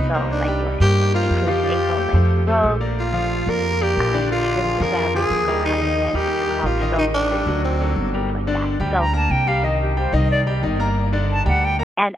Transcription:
Already playing: C2 D#4
0.14 A#3 A#4 C5
0.32 D4
0.47 G3 G4 G5
0.80 G2 A#3 G4 A#4 C5
1.14 A#3 F4 A#4 C5
1.30 F2
1.47 F3 F4 G4 F5
1.63 F3 F4 F5
1.97 A3 A4 C5
2.13 F2 A3 A4 C5
2.47 A3 A4 C5
2.63 A#1
2.80 A#3 A#4 D5
2.99 F4
3.13 F3 F4 F5
3.46 F2 A#3 A#4 D5
3.81 A#3 G4 A#4 D5
3.97 A#1
4.14 D3 D4 D5
4.30 D3 D4 F4 D5
4.64 F3 F4 G#4
4.80 F2 F3 F4 G#4 A#4
5.14 F3 F4 G#4
5.30 D#2
5.48 G3 G4 A#4
5.65 D#4
5.81 D#3 D#4 D#5
6.14 D#2 G3 G4 A#4
6.48 G3 G4 A#4
6.63 A1 F4
6.81 D#3 D#4 D#5
6.97 D#3 D#4 D#5
7.14 D4
7.30 G3 G4 A4
7.46 D2 F#3 F#4 A4
7.64 C4
7.80 F#3 F#4 A4
7.96 G1
8.14 G3 G4 A#4
8.47 D3 D4 D5
8.80 D2 G3 G4 G5
8.99 A#5
9.13 A#3 A#4 A5 A#5
9.30 C2 G5
9.47 G3 G4 F5 G5
9.63 D#3 D#4 D#5
9.82 G4
9.97 G3 G4 C5 G5
10.13 C2 D#3 D#4 D#5
10.31 D5
10.46 G3 G4 G5
10.63 G1 D#3 D#4 D#5
10.79 A#3 A#4 A#5
11.13 D3 D4 D5
11.32 A5
11.45 D2 G3 G4 F#5 G5
11.65 G5
11.79 A#3 A#4 A#5

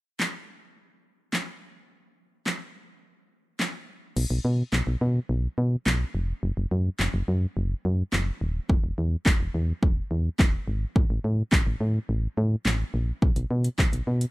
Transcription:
0.20 snare, clap
1.33 snare, clap
2.46 snare, clap
3.60 snare, clap
4.17 B1, crash
4.30 B1
4.45 B2
4.72 B1, snare, clap
4.87 B1
5.01 B2
5.29 B1
5.58 B2
5.86 B1, snare, clap
6.15 F1
6.43 F#1
6.57 F#1
6.71 F#2
6.99 F#1, snare, clap
7.14 F#1
7.28 F#2
7.57 F#1
7.85 F#2
8.12 F#1, snare, clap
8.41 D#1
8.69 E1, kick
8.84 E1
8.98 E2
9.25 E1, kick, snare, clap
9.40 E1
9.54 E2
9.83 E1, kick
10.11 E2
10.39 E1, kick, snare, clap
10.68 G#1
10.96 A1, kick
11.10 A1
11.24 A2
11.52 A1, kick, snare, clap
11.67 A1
11.81 A2
12.09 A1
12.38 A2
12.65 A1, snare, clap
12.94 A#1
13.22 B1, kick
13.36 B1, closed hi-hat
13.51 B2
13.64 closed hi-hat
13.78 B1, kick, snare, clap
13.93 B1, closed hi-hat
14.07 B2
14.21 closed hi-hat

